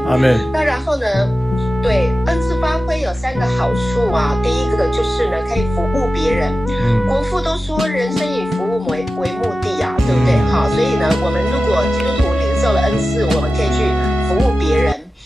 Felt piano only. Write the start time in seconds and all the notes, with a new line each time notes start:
Already playing: C#3 G#3 C#4
0.03 E4
1.14 B2
1.51 F#3
1.88 B3
2.25 E4
3.36 B2
3.72 F#3
4.09 B3
4.45 E4
5.56 F#3
5.94 C#4
6.30 F#3
6.67 C#4
7.77 F#3
8.14 C#4
8.50 F#3
8.87 C#4
9.98 C#3
10.35 G#3
10.72 E4
11.09 G#3
11.45 B3
11.82 G#3
12.18 C#3
12.55 G#3
12.93 E4
13.30 G#3
13.66 B3
14.03 G#3
14.39 C#3
14.76 G#3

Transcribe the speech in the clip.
阿门。那然后呢？对，恩赐发挥有三个好处啊。第一个就是呢，可以服务别人。嗯，国父都说人生以服务为为目的啊，对不对？好、嗯，所以呢，我们如果基督徒领受了恩赐，我们可以去服务别人。